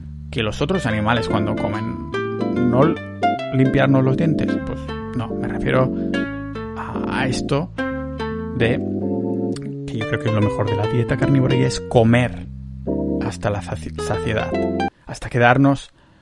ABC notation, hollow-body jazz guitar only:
X:1
M:4/4
L:1/8
Q:"Swing" 1/4=145
K:Dm
V:1 name="Hollow-body jazz guitar"
z3 d c A F D | E2 G E F A d f | e c z3 [Cc]2 [A,A]- | [A,A]2 z3 [^C^c]2 [A,A]- |
[A,A]2 z3 [Cc]2 [A,A]- | [A,A]2 z6 | d c =B _B A C E B- | B4 z4 |
z3 ^G A c e =g |]